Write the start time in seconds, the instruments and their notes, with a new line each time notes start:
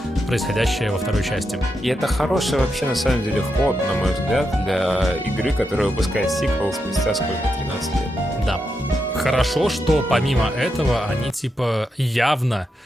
Already playing: tonewheel organ D#3 G3 A#3 C#4 G4, tine electric piano A#3 C#4 F4 G4, grand piano G5
0.03 fingered electric bass D#2, clean electric guitar G3 C#4 D#4 A#4, closed hi-hat
0.15 fingered electric bass A#1, tine electric piano A#3 C#4 F4 G4, muted clean electric guitar stroke, kick, snare, closed hi-hat, muted conga
0.28 muted clean electric guitar stroke, low conga
0.39 fingered electric bass G1, clean electric guitar G3 C#4 D#4 A#4, grand piano A#5, open hi-hat, low conga
0.52 clean electric guitar G3 C#4 D#4 C#5, closed hi-hat
0.63 fingered electric bass G#1, tonewheel organ F#3 G#3 B3 F#4, tine electric piano B3 D#4 F#4 A#4, grand piano F#5, muted clean electric guitar stroke, kick, closed hi-hat, muted conga
0.76 clean electric guitar B3 D#4 F#4 B4
0.87 clean electric guitar B3 D#4 F#4 B4, grand piano D#5, open hi-hat, high conga
1.01 fingered electric bass G#2, horn section G#3 B3 F#4 B4, closed hi-hat
1.12 clean electric guitar B3 D#4 F#4 B4, kick, snare, closed hi-hat, muted conga
1.25 fingered electric bass G#1, horn section G#3 B3 F#4 B4, muted clean electric guitar stroke, muted conga
1.37 fingered electric bass G#2, muted clean electric guitar stroke, open hi-hat, high conga, low conga
1.49 clean electric guitar B3 D#4 F#4 B4, closed hi-hat
1.61 horn section G#3 B3 F#4 B4, muted clean electric guitar stroke, kick, snare
1.74 fingered electric bass G#1, muted clean electric guitar stroke, snare
1.86 fingered electric bass G#2, high conga
1.98 horn section G#3 B3 F#4 B4, muted clean electric guitar stroke, snare
2.10 muted clean electric guitar stroke, kick, snare
2.22 fingered electric bass D#2, clean electric guitar B3 D#4 F#4 B4, muted conga, low conga
2.34 fingered electric bass B1, grand piano G#4, muted clean electric guitar stroke, snare, low conga
2.46 fingered electric bass C2, muted clean electric guitar stroke, snare
2.58 fingered electric bass C#2, tonewheel organ C#3 F3 G#3 B3 F4, clean electric guitar G#3 C#4 F4 B4, horn section G#3 C#4 F4 C#5, string section G#4 G#5, grand piano B4, kick, crash, muted conga
2.71 muted clean electric guitar stroke, muted conga
2.82 clean electric guitar G#3 C#4 F4 B4, horn section G#3 B3 F4 B4, open hi-hat, high conga
2.95 fingered electric bass D#2, clean electric guitar G#3 C#4 F4 C#5, closed hi-hat
3.07 horn section G#3 B3 F4 B4, muted clean electric guitar stroke, kick, snare, closed hi-hat, muted conga
3.20 muted clean electric guitar stroke
3.31 fingered electric bass C#2, horn section F3 G#3 C#4 G#4, grand piano C#5, open hi-hat, high conga, low conga
3.44 muted clean electric guitar stroke, closed hi-hat
3.55 horn section G#3 B3 F4 B4, string section F4 F5, grand piano D#5, muted clean electric guitar stroke, kick, closed hi-hat
3.68 fingered electric bass B1, muted clean electric guitar stroke
3.79 clean electric guitar G#3 C#4 F4 C#5, horn section G#3 B3 F4 B4, grand piano C#5, open hi-hat, high conga
3.93 fingered electric bass C#2, clean electric guitar G#3 C#4 F4 B4, closed hi-hat
4.04 kick, snare, closed hi-hat, muted conga
4.17 fingered electric bass C#2, muted clean electric guitar stroke, muted conga, low conga
4.27 fingered electric bass E1, clean electric guitar G#3 C#4 F4 B4, grand piano F5, open hi-hat, high conga, low conga
4.41 fingered electric bass F1, clean electric guitar G#3 C#4 F4 C#5, closed hi-hat
4.52 fingered electric bass F#1, tonewheel organ D#3 F#3 A#3 C#4 F#4, string section F#4 F#5, grand piano F#5, muted clean electric guitar stroke, kick, closed hi-hat
4.66 clean electric guitar F#3 C#4 D#4 A#4
4.77 clean electric guitar F#3 C#4 D#4 A#4, open hi-hat, high conga
4.89 fingered electric bass A#1, muted clean electric guitar stroke, closed hi-hat
5.01 clean electric guitar F#3 C#4 D#4 A#4, kick, snare, closed hi-hat, muted conga
5.14 muted clean electric guitar stroke, muted conga
5.25 fingered electric bass C#2, muted clean electric guitar stroke, open hi-hat, high conga, low conga
5.38 clean electric guitar F#3 C#4 D#4 A#4, closed hi-hat
5.49 muted clean electric guitar stroke, kick, closed hi-hat, muted conga
5.62 muted clean electric guitar stroke
5.74 fingered electric bass C#2, string section G#4 G#5, open hi-hat, high conga
5.87 muted clean electric guitar stroke, closed hi-hat
5.99 fingered electric bass F#2, muted clean electric guitar stroke, kick, snare, closed hi-hat
6.11 clean electric guitar F#3 C#4 D#4 A#4, muted conga, low conga
6.23 fingered electric bass D#2, grand piano C#5, open hi-hat, high conga, low conga
6.35 fingered electric bass D2, muted clean electric guitar stroke, closed hi-hat
6.47 fingered electric bass D#2, clean electric guitar G3 C#4 D#4 A#4, tonewheel organ G3 G4, horn section A#3 C#4 G4 C#5, string section A#4 A#5, kick, closed hi-hat
6.60 muted clean electric guitar stroke, muted conga
6.72 horn section G3 A#3 D#4 A#4, clean electric guitar G3 C#4 D#4 A#4, open hi-hat, high conga
6.84 fingered electric bass G2, clean electric guitar G3 C#4 D#4 C#5, closed hi-hat
6.96 horn section G3 A#3 D#4 A#4, grand piano D#5, kick, snare, closed hi-hat
7.08 muted clean electric guitar stroke
7.20 fingered electric bass D#2, horn section D#3 G3 C#4 G4, grand piano F5, open hi-hat, high conga, low conga
7.33 muted clean electric guitar stroke, closed hi-hat
7.44 horn section G3 A#3 D#4 A#4, grand piano G5, muted clean electric guitar stroke, kick, closed hi-hat
7.57 fingered electric bass C#2, muted clean electric guitar stroke
7.68 clean electric guitar G3 C#4 D#4 C#5, horn section G3 A#3 D#4 A#4, open hi-hat, high conga
7.81 fingered electric bass D#2, clean electric guitar G3 C#4 D#4 A#4, closed hi-hat
7.93 grand piano G5, muted clean electric guitar stroke, kick, snare, closed hi-hat
8.05 fingered electric bass D#2, muted clean electric guitar stroke, muted conga, low conga
8.16 fingered electric bass F#1, clean electric guitar G3 C#4 D#4 A#4, grand piano F5, open hi-hat, high conga, low conga
8.30 fingered electric bass G1, clean electric guitar G3 C#4 D#4 C#5, closed hi-hat
8.41 fingered electric bass G#1, tonewheel organ F#3 G#3 B3 F#4, string section C#5 C#6, muted clean electric guitar stroke, kick, closed hi-hat, muted conga
8.54 clean electric guitar B3 D#4 F#4 B4
8.66 clean electric guitar B3 D#4 F#4 B4, open hi-hat, high conga
8.79 fingered electric bass C#2, muted clean electric guitar stroke, closed hi-hat
8.90 clean electric guitar B3 D#4 F#4 B4, grand piano D#5, kick, snare, closed hi-hat
9.03 muted clean electric guitar stroke, muted conga
9.14 fingered electric bass D#2, muted clean electric guitar stroke, open hi-hat, high conga, low conga
9.27 clean electric guitar B3 D#4 F#4 B4, closed hi-hat
9.38 grand piano B4, string section B4 B5, kick, closed hi-hat, muted conga
9.51 clean electric guitar B3 D#4 F#4 B4
9.62 fingered electric bass D#2, clean electric guitar B3 D#4 F#4 B4, open hi-hat, high conga
9.76 muted clean electric guitar stroke, closed hi-hat
9.87 fingered electric bass G#2, grand piano A#4, muted clean electric guitar stroke, kick, snare, closed hi-hat, muted conga
10.00 clean electric guitar B3 D#4 F#4 B4, muted conga, low conga
10.11 fingered electric bass F#2, grand piano G#4, muted clean electric guitar stroke, open hi-hat, high conga, low conga
10.24 fingered electric bass C2, muted clean electric guitar stroke, closed hi-hat
10.35 fingered electric bass C#2, tonewheel organ C#3 F3 F4, tine electric piano G#3 B3 D#4 F4, clean electric guitar G#3 C#4 F4 B4, horn section G#3 C#4 F4 C#5, string section G#4 G#5, grand piano B4, kick, closed hi-hat, muted conga
10.48 muted clean electric guitar stroke, muted conga
10.60 clean electric guitar G#3 C#4 F4 B4, horn section G#3 B3 F4 B4, open hi-hat, high conga
10.72 fingered electric bass D#2, clean electric guitar G#3 C#4 F4 C#5, closed hi-hat
10.84 horn section G#3 B3 F4 B4, muted clean electric guitar stroke, kick, snare, closed hi-hat, muted conga
10.97 muted clean electric guitar stroke
11.09 fingered electric bass C#2, horn section F3 G#3 C#4 G#4, grand piano C#5, open hi-hat, high conga, low conga
11.21 muted clean electric guitar stroke, closed hi-hat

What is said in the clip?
происходящее во второй части. И это хороший вообще, на самом деле, ход, на мой взгляд, для игры, которая выпускает сиквел спустя сколько, 13 лет. Да. Хорошо, что помимо этого они типа явно